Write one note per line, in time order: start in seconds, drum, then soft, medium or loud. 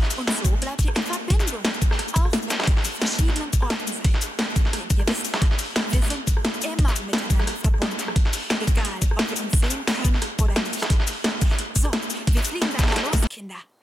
0.03 snare medium
0.10 closed hi-hat medium
0.10 open hi-hat medium
0.10 shaker medium
0.27 snare loud
0.27 closed hi-hat medium
0.45 kick loud
0.45 closed hi-hat medium
0.45 shaker medium
0.62 closed hi-hat loud
0.62 closed hi-hat medium
0.79 kick medium
0.79 closed hi-hat medium
0.79 shaker medium
0.88 cross-stick soft
0.96 snare loud
0.96 closed hi-hat medium
1.05 shaker soft
1.13 closed hi-hat medium
1.13 shaker medium
1.30 kick loud
1.30 closed hi-hat medium
1.30 closed hi-hat loud
1.39 snare medium
1.39 shaker soft
1.48 closed hi-hat medium
1.48 shaker medium
1.65 snare loud
1.65 closed hi-hat loud
1.65 closed hi-hat medium
1.74 shaker soft
1.82 kick loud
1.82 closed hi-hat medium
1.82 shaker medium
1.91 cross-stick medium
1.91 snare soft
1.99 cross-stick soft
1.99 closed hi-hat loud
1.99 closed hi-hat medium
2.08 shaker soft
2.16 kick loud
2.16 closed hi-hat medium
2.16 shaker medium
2.25 cross-stick soft
2.33 snare loud
2.33 closed hi-hat medium
2.42 shaker soft
2.50 snare loud
2.50 closed hi-hat medium
2.50 shaker medium
2.60 cross-stick medium
2.60 snare medium
2.60 closed hi-hat medium
2.64 snare medium
2.64 closed hi-hat medium
2.67 kick loud
2.67 closed hi-hat loud
2.67 closed hi-hat medium
2.77 snare soft
2.85 closed hi-hat medium
2.85 open hi-hat medium
2.85 shaker medium
3.02 snare loud
3.02 closed hi-hat loud
3.02 closed hi-hat medium
3.19 kick loud
3.19 closed hi-hat medium
3.19 shaker medium
3.28 snare soft
3.36 closed hi-hat loud
3.36 closed hi-hat medium
3.53 kick medium
3.53 closed hi-hat medium
3.53 shaker medium
3.62 cross-stick soft
3.70 snare loud
3.70 closed hi-hat loud
3.70 closed hi-hat medium
3.79 shaker soft
3.87 closed hi-hat medium
3.87 shaker medium
4.04 kick loud
4.04 closed hi-hat loud
4.14 snare medium
4.22 closed hi-hat medium
4.22 shaker medium
4.39 snare loud
4.39 closed hi-hat loud
4.39 closed hi-hat medium
4.56 kick loud
4.56 closed hi-hat medium
4.56 shaker medium
4.65 snare soft
4.73 cross-stick soft
4.73 closed hi-hat medium
4.90 kick loud
4.90 closed hi-hat medium
4.90 shaker medium
5.00 cross-stick soft
5.07 snare loud
5.07 closed hi-hat medium
5.17 shaker soft
5.25 closed hi-hat medium
5.25 shaker medium
5.34 cross-stick medium
5.34 snare loud
5.34 closed hi-hat medium
5.42 kick loud
5.42 closed hi-hat medium
5.51 snare medium
5.59 closed hi-hat medium
5.59 open hi-hat medium
5.59 shaker medium
5.76 snare loud
5.76 closed hi-hat medium
5.93 kick loud
5.93 closed hi-hat medium
5.93 shaker medium
6.02 snare soft
6.10 closed hi-hat medium
6.27 kick medium
6.27 closed hi-hat medium
6.27 shaker medium
6.37 cross-stick soft
6.45 snare loud
6.45 closed hi-hat medium
6.54 shaker soft
6.62 closed hi-hat medium
6.62 shaker medium
6.79 kick loud
6.79 closed hi-hat medium
6.88 snare medium
6.88 shaker soft
6.96 closed hi-hat medium
6.96 shaker medium
7.13 snare loud
7.13 closed hi-hat medium
7.30 kick loud
7.30 closed hi-hat medium
7.30 shaker medium
7.39 cross-stick medium
7.39 snare soft
7.47 cross-stick soft
7.47 closed hi-hat medium
7.64 kick loud
7.64 closed hi-hat medium
7.64 shaker medium
7.74 cross-stick soft
7.82 snare loud
7.82 closed hi-hat medium
7.91 shaker soft
7.99 snare soft
7.99 closed hi-hat medium
7.99 shaker medium
8.08 cross-stick soft
8.16 kick loud
8.16 closed hi-hat medium
8.25 snare soft
8.33 closed hi-hat medium
8.33 open hi-hat medium
8.33 shaker medium
8.50 snare loud
8.50 closed hi-hat medium
8.67 kick loud
8.67 closed hi-hat medium
8.67 shaker medium
8.77 snare soft
8.85 closed hi-hat medium
9.02 kick medium
9.02 closed hi-hat medium
9.02 shaker medium
9.11 cross-stick soft
9.19 snare loud
9.19 closed hi-hat medium
9.28 shaker soft
9.36 closed hi-hat medium
9.36 shaker medium
9.53 kick loud
9.53 closed hi-hat medium
9.62 snare medium
9.70 closed hi-hat medium
9.70 shaker medium
9.87 snare loud
9.87 closed hi-hat medium
10.04 kick loud
10.04 closed hi-hat medium
10.04 shaker medium
10.14 snare soft
10.22 cross-stick soft
10.22 closed hi-hat medium
10.39 kick loud
10.39 closed hi-hat medium
10.39 shaker medium
10.48 cross-stick soft
10.56 snare loud
10.56 closed hi-hat medium
10.65 shaker soft
10.73 closed hi-hat medium
10.73 shaker medium
10.82 cross-stick soft
10.82 snare loud
10.82 closed hi-hat medium
10.90 kick loud
10.90 closed hi-hat loud
10.90 closed hi-hat medium
11.00 snare medium
11.07 closed hi-hat medium
11.07 open hi-hat medium
11.07 shaker medium
11.24 snare loud
11.24 closed hi-hat loud
11.24 closed hi-hat medium
11.41 kick loud
11.41 closed hi-hat medium
11.41 shaker medium
11.51 snare soft
11.59 closed hi-hat loud
11.59 closed hi-hat medium
11.76 kick medium
11.76 closed hi-hat medium
11.76 shaker medium
11.85 cross-stick soft
11.93 snare loud
11.93 closed hi-hat loud
11.93 closed hi-hat medium
12.02 shaker soft
12.10 closed hi-hat medium
12.10 shaker medium
12.27 kick loud
12.27 closed hi-hat loud
12.27 closed hi-hat medium
12.37 snare medium
12.37 shaker soft
12.45 closed hi-hat medium
12.45 shaker medium
12.62 snare loud
12.62 closed hi-hat loud
12.62 closed hi-hat medium
12.71 shaker soft
12.79 kick loud
12.79 snare medium
12.79 closed hi-hat medium
12.79 shaker medium
12.83 snare medium
12.83 closed hi-hat medium
12.88 cross-stick medium
12.88 snare medium
12.88 closed hi-hat medium
12.92 cross-stick soft
12.92 snare medium
12.92 closed hi-hat medium
12.96 snare loud
12.96 closed hi-hat loud
12.96 closed hi-hat medium
13.05 shaker soft
13.13 kick loud
13.13 snare medium
13.13 closed hi-hat medium
13.13 shaker medium
13.23 snare medium
13.23 snare soft